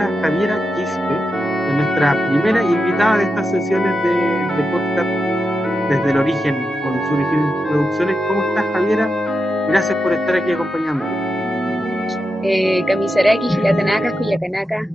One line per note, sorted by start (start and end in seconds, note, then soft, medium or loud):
0.00 0.45 F#2 medium
0.00 0.15 F#3 soft
0.00 0.15 C4 soft
0.00 1.28 A4 medium
0.00 0.14 D#5 soft
0.15 0.92 F#3 soft
0.15 0.91 C4 soft
0.15 0.20 F5 soft
0.19 0.91 D#5 soft
0.54 1.22 F#2 medium
0.91 1.31 F#3 soft
0.91 1.31 C4 soft
0.91 0.97 F5 soft
0.96 1.30 D#5 soft
1.31 2.02 A2 medium
1.31 1.71 F#3 soft
1.31 1.71 C#4 soft
1.31 2.53 F#4 medium
1.31 1.69 F#5 soft
1.70 2.50 F#3 soft
1.70 2.50 C#4 soft
1.70 2.23 F#5 soft
2.11 2.82 A2 medium
2.51 3.30 F#3 soft
2.51 3.30 C#4 soft
2.51 2.74 G#4 medium
2.51 2.56 G#5 soft
2.55 3.30 F#5 soft
2.73 2.93 E4 medium
2.91 3.62 A2 medium
2.91 3.32 F#4 medium
3.31 3.93 F#3 soft
3.31 3.94 C#4 soft
3.31 3.37 G#5 soft
3.36 4.09 F#5 soft
3.71 4.40 A2 medium
3.71 4.51 B4 medium
4.10 4.49 F#3 soft
4.10 4.49 C#4 soft
4.10 4.47 F#5 soft
4.47 6.66 A2 medium
4.47 6.01 F#3 medium
4.47 5.27 C#4 medium
4.47 5.66 A4 medium
4.47 5.99 F#5 medium
5.26 5.67 E4 medium
5.65 6.85 D#4 medium
5.65 6.05 B4 medium
6.04 7.65 C#3 medium
6.04 7.63 C#5 medium
6.04 6.84 F#5 soft
6.82 7.66 F#2 soft
6.82 7.25 C#4 medium
6.82 7.64 A5 soft
7.24 7.66 E4 medium
7.64 10.69 G#2 medium
7.64 8.45 D#3 soft
7.64 8.05 D#4 medium
7.64 9.28 C5 medium
7.64 8.45 G#5 soft
8.06 8.49 F#4 medium
8.46 10.65 G#3 soft
8.46 8.87 E4 soft
8.46 8.54 B5 soft
8.53 9.29 G#5 soft
8.88 9.29 D#4 soft
9.27 10.09 C4 soft
9.27 9.67 G#4 medium
9.27 10.69 D#5 soft
9.68 10.56 F#4 medium
10.09 10.68 C4 soft
10.55 11.02 D#4 medium
10.99 11.84 A2 soft
10.99 12.58 F#3 soft
10.99 11.39 C#4 soft
10.99 12.35 A4 medium
10.99 11.78 F#5 soft
11.42 11.83 B3 soft
11.81 12.64 F#2 soft
11.81 12.63 A3 soft
11.81 12.22 F#5 soft
11.81 11.86 G#5 soft
12.20 12.63 C#5 soft
12.61 13.46 G#2 soft
12.61 13.02 E3 soft
12.61 13.48 C#4 soft
12.61 14.37 G#4 medium
12.61 13.47 E5 soft
13.03 13.48 E3 soft
13.46 14.37 G#2 soft
13.46 13.93 G#3 soft
13.46 14.37 C4 soft
13.46 13.64 D#5 soft
13.63 13.81 D#5 soft
13.63 13.67 F5 soft
13.80 13.84 D5 soft
13.80 14.37 D#5 soft
13.91 14.37 D#3 soft